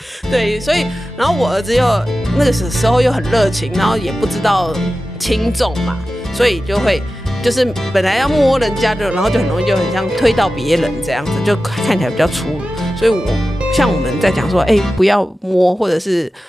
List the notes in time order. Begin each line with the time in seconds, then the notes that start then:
0.23 F1 F3 C4 E4 A4
0.73 F3 C4 E4 A4
1.23 G1 F3 C4 E4 A4
1.73 A1 F3 C4 E4 A4
2.06 C4 E4 A4
2.24 A#1 D3 F3 A#3 D4 G4
2.73 A#1 D3 F3 A#3 D4 G4
3.23 A1 D3 F3 A#3 D4 G4
3.74 G1 D3 F3 A#3 D4 G4
4.07 A#3 D4 G4
4.24 F1 F3 C4 E4 A4
4.74 F3 C4 E4 A4
5.24 C2 F3 C4 E4 A4
5.75 F3 C4 E4 A4
6.06 C4 E4 A4
6.24 C2 C3 G3 A#3 E4 G4
6.75 C3 G3 A#3 E4 G4
7.25 G2 C3 G3 A#3 E4 G4
7.76 C3 G3 A#3 E4 G4
8.09 A#3 E4 G4
8.24 F1 F3 C4 D4 A4
8.61 A4
8.76 F3 C4 D4 A4
9.11 D5
9.24 A1 E3 G3 C4 E4 A4
9.61 C5
9.76 E3 G3 C4 E4 A4
10.09 C4 E4 A4 B4
10.24 E1 E3 B3 D4 G#4
10.76 E3 B3 D4 G#4
11.25 A1 E3 G3 C4 E4 A4
11.76 E3 G3 C4 E4 A4
12.09 C4 E4 A4
12.25 F1 F3 C4 E4 A4
12.59 A4
12.77 F3 C4 E4 A4
13.01 C5
13.12 D5
13.25 G1 D3 F3 A#3 D4 G4
13.61 C5
13.77 D3 F3 A#3 D4 G4
14.09 A#3 D4 G4 A#4
14.25 C2 C3 G3 A#3 E4 G4
14.76 C3 G3 A#3 E4 G4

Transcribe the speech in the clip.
对，所以然后我儿子又那个时时候又很热情，然后也不知道轻重嘛，所以就会就是本来要摸人家的，然后就很容易就很像推到别人这样子，就看起来比较粗鲁，所以我。像我们在讲说，哎、欸，不要摸，或者是